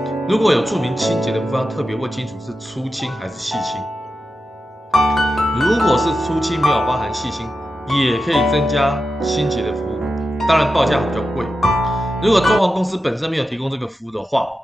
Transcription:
0.00 1.04 C#3 soft
0.00 1.00 B3 soft
0.00 0.12 C#4 soft
0.00 0.34 D4 soft
0.00 0.80 F#4 soft
0.00 0.99 A4 medium
0.00 1.05 B4 medium
0.00 0.98 D5 medium
0.00 1.01 E5 medium
0.00 0.98 F#5 medium
0.00 1.05 G#5 medium
0.00 1.02 A5 medium
0.00 1.05 B5 medium
0.12 0.47 C#4 soft
0.34 0.56 D4 soft
0.58 0.94 C#4 soft
0.80 1.01 F#4 soft
0.98 4.89 A2 soft
0.98 4.89 G3 soft
0.98 4.90 B3 soft
0.98 4.90 C#4 soft
0.98 4.91 F#4 soft
0.98 3.51 E5 medium
1.02 3.98 A4 soft
1.02 3.98 C#5 soft
3.00 4.91 G5 soft
3.00 4.92 B5 soft
3.05 4.94 C#6 soft
3.05 4.95 F#6 soft
3.51 4.91 E5 medium
3.51 4.90 F#5 medium
3.51 4.93 A5 medium
4.94 5.78 D2 medium
4.94 5.15 F#5 medium
4.94 5.15 A5 medium
4.94 5.16 D6 loud
5.17 5.38 F#6 loud
5.38 5.59 E6 medium
5.61 5.81 F#6 loud
5.80 8.31 F#3 soft
5.80 8.32 A3 soft
5.80 8.32 E4 soft
5.80 8.32 F#4 soft
5.80 6.61 A5 medium
5.80 6.65 E6 loud
6.63 7.88 F#5 medium
6.63 7.88 A5 medium
6.63 7.91 D6 loud
7.90 8.34 C#6 medium
8.33 9.17 D2 medium
8.33 9.97 D5 medium
8.33 9.97 F#5 medium
8.33 10.00 B5 medium
9.20 9.98 F#3 soft
9.20 9.98 B3 soft
9.20 9.98 C#4 soft
9.20 9.98 F#4 medium
10.01 10.79 D2 medium
10.40 11.62 A#5 medium
10.82 11.59 F3 soft
10.82 11.60 B3 soft
10.82 11.60 D#4 soft
10.82 11.60 G#4 soft
11.63 12.43 B1 medium
11.63 12.41 A5 medium
11.63 12.42 B5 medium
11.63 12.44 D6 medium
12.44 12.60 F#3 soft
12.44 12.60 B3 soft
12.44 12.60 D4 soft
12.44 12.60 A4 soft
12.44 12.60 B5 medium
12.44 12.60 D6 medium
12.44 12.60 F#6 loud

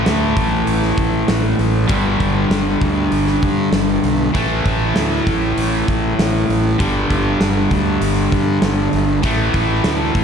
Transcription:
0.00 1.87 A2 medium
0.00 1.88 E3 medium
0.00 1.88 A3 medium
0.06 0.32 D2 medium
0.06 snare loud
0.06 open hi-hat medium
0.37 0.62 A1 medium
0.37 kick medium
0.37 open hi-hat soft
0.67 0.92 A1 medium
0.67 open hi-hat medium
0.83 snare soft
0.97 1.23 A1 medium
0.97 kick medium
0.97 open hi-hat soft
1.28 1.53 A1 medium
1.28 snare loud
1.28 open hi-hat medium
1.59 1.84 A1 medium
1.59 open hi-hat soft
1.88 2.15 G1 medium
1.88 4.32 G2 medium
1.88 4.32 D3 medium
1.88 4.33 G3 medium
1.88 kick loud
1.88 open hi-hat medium
2.20 2.46 G1 medium
2.20 kick medium
2.20 open hi-hat soft
2.50 2.75 G1 medium
2.50 snare loud
2.50 open hi-hat medium
2.81 3.07 D2 medium
2.81 kick medium
2.81 open hi-hat soft
3.11 3.37 G1 medium
3.11 open hi-hat medium
3.27 snare soft
3.42 3.68 G2 medium
3.42 kick medium
3.42 open hi-hat soft
3.72 3.98 G1 medium
3.72 snare loud
3.72 open hi-hat medium
4.04 4.29 B1 medium
4.04 open hi-hat soft
4.33 4.60 A1 medium
4.33 6.77 A2 medium
4.33 6.77 E3 medium
4.33 6.78 A3 loud
4.33 kick loud
4.33 open hi-hat medium
4.66 4.91 A1 medium
4.66 kick medium
4.66 open hi-hat soft
4.94 5.20 D2 medium
4.94 snare loud
4.94 open hi-hat medium
5.27 5.52 A1 medium
5.27 kick medium
5.27 open hi-hat soft
5.57 5.82 A1 medium
5.57 open hi-hat medium
5.88 6.13 A1 medium
5.88 kick medium
5.88 open hi-hat medium
6.19 6.44 A1 medium
6.19 snare loud
6.19 open hi-hat medium
6.49 6.74 A1 medium
6.49 open hi-hat medium
6.78 7.05 G1 medium
6.78 9.21 G2 medium
6.78 9.22 D3 medium
6.78 9.23 G3 loud
6.78 kick loud
6.78 open hi-hat medium
7.10 7.36 G1 medium
7.10 kick medium
7.10 open hi-hat soft
7.40 7.65 G1 medium
7.40 snare loud
7.40 open hi-hat medium
7.71 7.96 D2 medium
7.71 kick medium
7.71 open hi-hat soft
8.01 8.26 G1 medium
8.01 open hi-hat medium
8.32 8.57 G2 medium
8.32 kick medium
8.32 open hi-hat soft
8.62 8.87 G1 medium
8.62 snare loud
8.62 open hi-hat medium
8.93 9.18 G1 medium
8.93 open hi-hat soft
9.23 9.49 A1 medium
9.23 10.24 A2 medium
9.23 10.24 E3 medium
9.23 10.24 A3 medium
9.23 kick loud
9.23 open hi-hat medium
9.54 9.80 A1 medium
9.54 kick medium
9.54 open hi-hat soft
9.84 10.10 D2 medium
9.84 snare loud
9.84 open hi-hat medium
10.15 10.24 A1 medium
10.15 kick medium
10.15 open hi-hat soft

